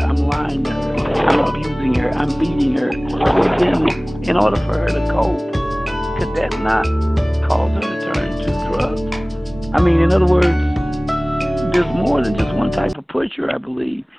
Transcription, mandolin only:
0.65 1.31 D5 loud
1.31 1.64 B4 medium
1.64 2.25 A4 medium
4.55 5.53 D5 loud
5.53 5.86 C#5 medium
5.87 6.48 B4 loud
6.52 7.19 A4 medium
7.17 7.82 D5 medium
7.83 8.15 C#5 loud
8.16 9.42 D5 medium
9.78 10.45 C#5 medium
10.44 11.11 F#5 loud
11.09 12.38 E5 loud
12.38 12.93 D5 medium

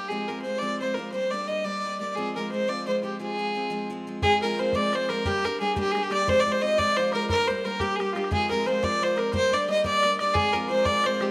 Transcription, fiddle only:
0.08 0.29 G#4 medium
0.28 0.41 A#4 medium
0.42 0.60 C5 medium
0.58 0.79 D5 medium
0.80 0.95 C5 medium
0.94 1.11 A#4 medium
1.12 1.32 C5 medium
1.30 1.49 D5 medium
1.47 1.65 D#5 medium
1.64 2.00 D5 medium
2.00 2.16 D5 medium
2.15 2.35 G#4 medium
2.36 2.51 A#4 medium
2.51 2.70 C5 medium
2.69 2.87 D5 medium
2.87 3.03 C5 medium
3.04 3.19 G4 medium
3.21 3.87 G#4 medium
4.22 4.40 G#4 loud
4.42 4.61 A#4 medium
4.59 4.76 C5 medium
4.75 4.96 D5 medium
4.95 5.11 C5 loud
5.09 5.27 A#4 medium
5.26 5.46 G4 loud
5.44 5.60 A#4 medium
5.60 5.75 G#4 medium
5.79 5.93 G4 loud
5.91 6.04 G#4 medium
6.03 6.12 G4 loud
6.13 6.30 D5 loud
6.29 6.41 C5 loud
6.40 6.53 D5 medium
6.51 6.63 C5 loud
6.62 6.79 D#5 loud
6.78 6.98 D5 loud
6.96 7.12 C5 loud
7.13 7.28 A#4 medium
7.30 7.49 A#4 loud
7.47 7.66 C5 medium
7.65 7.82 A#4 medium
7.80 7.97 G4 loud
7.96 8.02 G#4 medium
8.00 8.14 G4 medium
8.13 8.17 F4 medium
8.13 8.31 G4 medium
8.32 8.49 G#4 loud
8.50 8.68 A#4 medium
8.66 8.85 C5 medium
8.84 9.04 D5 loud
9.03 9.20 C5 medium
9.18 9.33 A#4 medium
9.33 9.55 C5 loud
9.53 9.68 D5 loud
9.69 9.83 D#5 loud
9.86 10.17 D5 loud
10.20 10.35 D5 medium
10.34 10.54 G#4 loud
10.53 10.69 A#4 medium
10.69 10.86 C5 loud
10.85 11.07 D5 loud
11.06 11.23 C5 medium
11.22 11.31 G4 medium

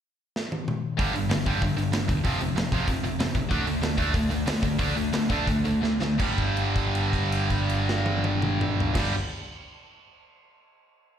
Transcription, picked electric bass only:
0.99 1.13 G1 medium
1.14 1.28 G1 medium
1.30 1.44 G1 loud
1.46 1.60 G1 medium
1.61 1.76 G1 medium
1.77 1.91 G1 medium
1.92 2.06 G1 medium
2.09 2.23 E1 medium
2.24 2.38 F1 medium
2.40 2.54 F1 medium
2.56 2.70 F1 medium
2.71 2.86 F1 medium
2.88 3.16 F1 medium
3.19 3.33 F1 medium
3.35 3.49 F1 medium
3.50 3.65 D2 loud
3.66 3.81 D2 medium
3.82 3.96 D2 medium
3.98 4.12 D2 medium
4.14 4.29 D2 medium
4.30 4.45 D2 medium
4.46 4.61 D2 loud
4.62 4.77 D2 medium
4.78 4.94 D2 medium
4.95 5.11 D2 medium
5.12 5.28 D2 loud
5.29 5.45 D2 medium
5.47 5.79 D2 medium
5.82 5.98 D2 medium
5.99 6.17 D2 medium
6.19 8.87 G1 medium
8.95 9.11 G1 medium

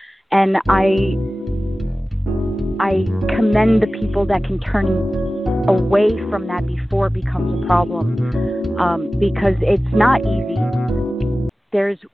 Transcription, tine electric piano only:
0.66 1.84 G#3 medium
0.66 1.85 C#4 medium
0.66 1.85 E4 medium
0.66 1.85 F#4 medium
0.66 1.85 B4 medium
2.26 3.14 G#3 medium
2.26 3.14 C#4 medium
2.26 3.15 E4 medium
2.26 3.15 F#4 medium
2.26 3.15 G#4 medium
3.21 4.39 G#3 medium
3.21 4.40 C#4 medium
3.21 4.40 E4 medium
3.21 4.40 F#4 medium
3.21 4.40 C#5 medium
4.82 5.46 G#3 medium
4.82 5.44 C#4 medium
4.82 5.45 E4 medium
4.82 5.46 F#4 medium
4.82 5.13 C#5 medium
5.14 5.44 C#5 medium
5.46 6.64 A3 medium
5.46 6.64 C#4 medium
5.46 6.64 E4 medium
5.46 6.64 F#4 medium
5.46 6.65 B4 medium
5.46 5.76 F#5 medium
7.38 8.26 A3 medium
7.38 8.27 C#4 medium
7.38 8.27 E4 medium
7.38 8.27 F#4 medium
7.38 8.27 G#4 medium
8.33 9.51 A3 medium
8.33 9.52 C#4 medium
8.33 9.52 E4 medium
8.33 9.52 F#4 medium
8.33 9.52 C#5 medium
9.92 10.82 A3 medium
9.92 10.82 C#4 medium
9.92 10.82 E4 medium
9.92 10.82 F#4 medium
9.92 10.82 C#5 medium
10.25 10.55 E5 medium
10.57 10.87 F#5 medium
10.88 11.49 G#3 medium
10.88 11.49 C#4 medium
10.88 11.49 E4 medium
10.88 11.49 F#4 medium
10.88 11.49 B4 medium

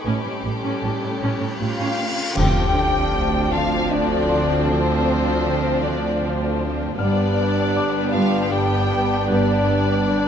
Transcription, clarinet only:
1.59 2.38 F4 medium
2.37 3.54 G4 medium
3.52 3.93 F4 medium
3.91 4.68 D4 medium
4.68 5.85 C4 medium
5.84 6.22 D4 medium
6.99 8.15 D4 medium
8.14 8.53 F4 medium
8.52 9.27 G4 medium
9.28 10.28 D4 medium

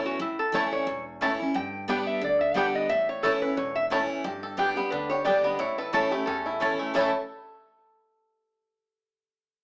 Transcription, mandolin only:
0.54 0.64 A3 medium
0.54 0.64 E4 medium
0.54 0.64 C#5 medium
0.54 0.64 A5 loud
1.21 1.31 A3 loud
1.21 1.31 E4 medium
1.21 1.31 C#5 medium
1.21 1.32 A5 loud
1.88 1.98 B3 loud
1.88 1.99 G4 medium
1.88 1.99 D5 medium
1.88 1.99 G5 medium
2.55 2.66 B3 loud
2.55 2.66 G4 medium
2.55 2.66 D5 loud
2.55 2.66 G5 loud
3.23 3.33 A3 medium
3.23 3.33 E4 medium
3.23 3.33 C#5 medium
3.23 3.34 A5 loud
3.90 4.01 A3 medium
3.90 4.01 E4 loud
3.90 4.01 C#5 medium
3.90 4.01 A5 medium
4.58 4.68 B3 medium
4.58 4.68 G4 medium
4.58 4.68 D5 loud
4.58 4.68 G5 loud
5.25 5.35 B3 medium
5.25 5.35 G4 medium
5.25 5.36 D5 medium
5.25 5.36 G5 medium
5.92 6.03 A3 medium
5.92 6.03 E4 medium
5.92 6.03 C#5 medium
5.92 6.04 A5 loud
6.60 6.71 A3 loud
6.60 6.71 E4 medium
6.60 6.71 C#5 medium
6.60 6.71 A5 medium
6.94 7.09 A3 medium
6.94 7.10 E4 medium
6.94 7.10 C#5 medium
6.94 7.10 A5 loud

